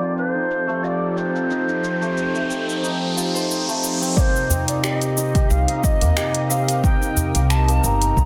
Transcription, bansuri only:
Already playing: D5
0.17 B4
0.30 C5
0.83 D5 D#5
1.17 C5
4.15 D5
4.19 C5
4.67 D5
4.82 D5
4.95 D#5
5.49 F5
5.83 D#5
6.49 F5
6.83 G5
7.50 A5
7.84 A#5

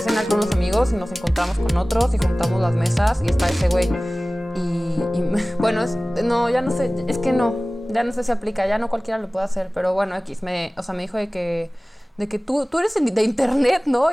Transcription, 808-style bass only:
0.52 A#1
1.27 A#1
1.48 G#1
1.58 A#1
1.69 A#1
2.01 A#1
2.22 A#1
2.43 A#2
2.97 G#1
3.18 A#2
3.28 F2
3.61 A#1
3.82 G#1

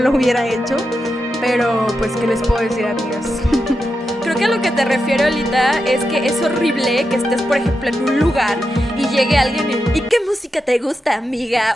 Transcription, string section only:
Already playing: C3 C4 F4 D#5 G5
0.38 A#4
3.26 G3
3.74 G4
4.04 D5
7.65 G#3
7.95 D#5
8.00 G#4

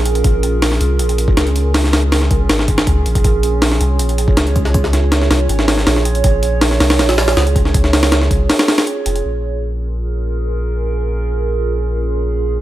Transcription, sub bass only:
Already playing: A#1
0.24 A#1
0.80 C2
0.99 A#1
1.37 C#2
2.31 C2
2.49 G#1
2.87 C#2
3.05 A#1
3.24 A#1
3.81 C2
3.99 A#1
4.36 C#2
5.30 C2
5.49 G#1
5.87 A#1
6.24 A#1
6.80 C2
6.99 A#1
7.36 C#2
8.31 C2
9.06 F1
9.25 A#1

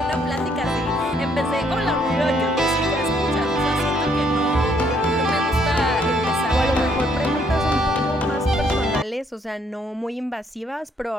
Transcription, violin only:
Already playing: G5
0.62 E4
0.89 E4
1.01 F4
1.13 E4
1.36 D4 E4
1.53 E4
1.63 C4
1.86 D4
1.92 C4 D4
2.01 E4
2.09 C4
2.57 E4
2.81 E4
2.97 F4
3.04 E4
3.27 D4
3.44 E4
3.56 D4
3.79 F4
3.95 E4
4.05 D4
4.53 A4
4.78 A4
4.90 B4
4.99 A4
5.25 G4
5.48 A4
5.73 A4
5.88 B4
5.99 A4
6.23 G4
6.48 E4
6.74 E4
6.88 F4
7.00 E4
7.27 D4
7.39 F4
7.48 G4
8.46 G5
8.53 F5
8.59 G5
8.70 F5
8.83 E5
8.95 D5

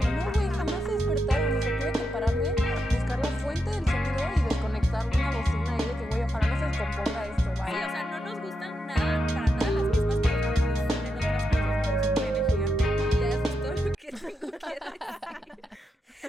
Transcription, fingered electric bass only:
0.03 A#1
0.35 C2
0.67 A#1
0.99 G1
1.31 G#1
2.27 F1
2.58 G1
2.91 A#1
3.23 C2
3.55 F1
3.87 F#1
4.37 C#2
4.50 C2
4.83 A#1
5.14 C#2
5.47 D#2
5.79 C#2
6.11 C2
6.42 C#2
7.38 A#1
8.97 D#2
9.47 C2
9.61 A#1
9.93 G#1
10.25 A#1
10.57 C2
10.89 A#1
11.21 G1
11.53 G#1
12.49 F1
12.80 G1
13.13 A#1
13.45 C2
13.77 F1

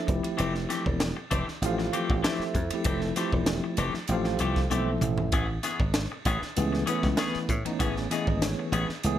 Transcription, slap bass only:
0.09 F1
0.39 F1
0.86 E1
1.31 F1
1.62 A1
2.10 A1
2.40 muted slap bass stroke
2.55 F2
2.70 muted slap bass stroke
2.85 F1
3.33 E1
3.78 F1
4.09 A1
4.41 C2
4.71 B1
5.01 A1
5.32 A1
5.80 G#1
6.26 A1
6.42 muted slap bass stroke
6.57 C#2
7.03 C#2
7.35 muted slap bass stroke
7.49 A2
7.66 muted slap bass stroke
7.80 A1
8.27 G#1
8.72 A1
9.04 C#2

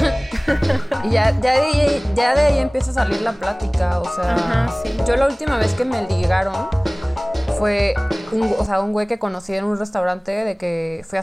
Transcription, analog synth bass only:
0.00 F#1
0.49 A#1
0.62 F#2
0.93 F#2
1.11 F#2
1.25 F#2
1.55 F#2
1.73 F#2
1.86 C#2
2.04 C#2
2.36 C2
2.49 B1
2.98 C#2
3.43 B1
3.61 B1
3.74 D#2
4.23 B1
4.54 B2
4.86 G1
4.99 F#1
5.47 A#1
5.61 F#2
5.92 F#2
6.10 F#2
6.24 F#2
6.55 F#2
6.73 F#2
6.86 C#2
7.03 C#2
7.34 C2
7.48 B1
7.97 C#2
8.42 B1
8.60 B1

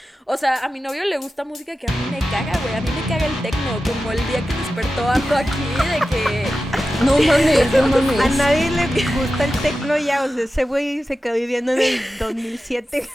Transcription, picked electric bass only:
1.88 B0
2.04 muted picked electric bass stroke
2.21 F#1
2.38 B0
2.54 B0
2.71 B0
2.87 D1
3.03 B0
3.20 B0
3.37 muted picked electric bass stroke
3.53 F#1
3.69 B0
3.86 B0
4.02 B0
4.18 D1
4.34 B0
4.51 B0
4.66 muted picked electric bass stroke
4.83 F#1
5.00 B0
5.15 B0
5.32 B0
5.47 F#1
5.79 B0
5.97 muted picked electric bass stroke
6.12 F#1
6.30 B0
6.45 B0
6.61 B0
6.78 F#1
7.10 B0
9.55 B0

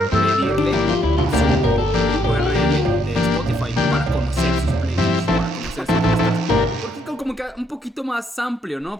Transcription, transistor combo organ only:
0.11 C4 E4 G4
0.72 A#3 D4 G4
1.32 A#3 D4 G4
1.94 A#3 D4 G4
2.55 A#3 D4 G4
3.15 A#3 D4 G4
3.76 A#3 D4 G4 G5
3.92 F5
4.37 C4 E4 G4
4.97 C4 E4 G4
5.28 C4 E4 A4
5.89 C4 E4 A4
6.03 C4 E4 A4
6.19 C4 E4 A4
6.50 D4 G4 A#4

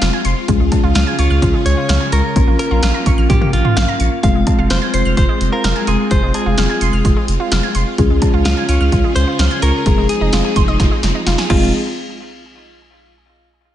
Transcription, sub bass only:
0.02 F1
0.25 F1
0.48 C#2
0.60 C#2
0.84 C#2
0.95 C#2
1.19 C#2
1.31 C#2
1.42 C#2
1.66 C#2
1.89 C#2
2.12 C#2
2.36 A#1
2.48 A#1
2.71 A#1
2.83 A#1
3.06 A#1
3.18 A#1
3.30 A#1
3.53 A#1
3.76 A#1
4.00 A#1
4.23 F1
4.35 F1
4.58 F1
4.70 F1
4.94 F1
5.05 F1
5.17 F1
5.41 F1
5.64 F1
5.88 F1
6.11 F1
6.23 F1
6.46 F1
6.58 F1
6.81 F1
6.93 F1
7.05 F1
7.28 F1
7.52 F1
7.75 F1
7.98 C#2
8.10 C#2
8.34 C#2
8.45 C#2
8.69 C#2
8.80 C#2
8.92 C#2
9.16 C#2
9.39 C#2
9.62 C#2
9.86 F1
9.98 F1
10.21 F1
10.33 F1
10.56 F1
10.68 F1
10.80 F1
11.03 F1
11.27 F1
11.50 F1

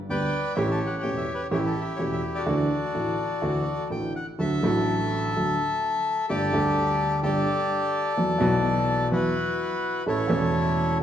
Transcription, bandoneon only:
0.10 B4 D5 G5
0.55 G4 C#5 E5
0.72 A5
0.86 F#5
1.03 G5
1.17 E5
1.35 B4
1.51 E4 G4 C#5
1.66 A4
1.81 E5
1.96 C#5
2.13 E5
2.35 F#4 A4 D5
3.91 G5
4.16 F#5
4.39 A4 E5
6.29 G4 A4 D5
7.23 G4 A4 D5
9.12 E4 F#4 B4
10.07 E4 A4 C#5

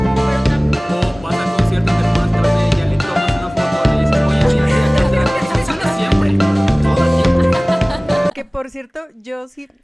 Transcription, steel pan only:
Already playing: A4
0.17 A4
2.44 D5
3.16 F5
3.57 E5
3.65 E5
3.73 E5
3.81 E5
3.88 E5
3.98 E5
4.04 E5
4.15 D5
4.45 B4
4.71 C5
4.86 C5
4.93 C5
5.02 C5
5.09 C5
5.16 C5
6.97 C5
7.06 C5
7.13 C5
7.18 C5
7.26 C5
7.35 C5
7.44 C5
7.50 C5
7.68 E5
8.09 D5
8.17 D5
8.26 D5

